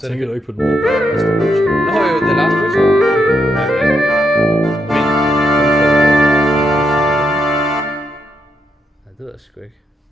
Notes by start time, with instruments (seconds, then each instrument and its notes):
0.59 tuba D2, clarinet A4
0.84 accordion A3 D4 F4, clarinet C5
0.99 clarinet A#4
1.12 tuba A1, clarinet A4
1.38 accordion A3 D4 F4, clarinet G4
1.67 tuba D2, clarinet F4
1.92 accordion A3 D4 F4, clarinet E4
2.21 tuba A1, clarinet F4
2.47 accordion A3 D4 F4
2.74 tuba G1, clarinet G4
2.99 accordion A#3 D4 G4, clarinet A#4
3.15 clarinet A4
3.28 tuba C2, clarinet A#4
3.54 accordion A#3 D4 G4
3.69 clarinet C5
3.82 tuba D2, clarinet D5
3.90 clarinet C5
3.96 clarinet D5
4.08 accordion A3 D4 F4
4.36 tuba A1
4.62 accordion A3 D4 F4
4.89 tuba D2, accordion A3 D4 F4, clarinet D5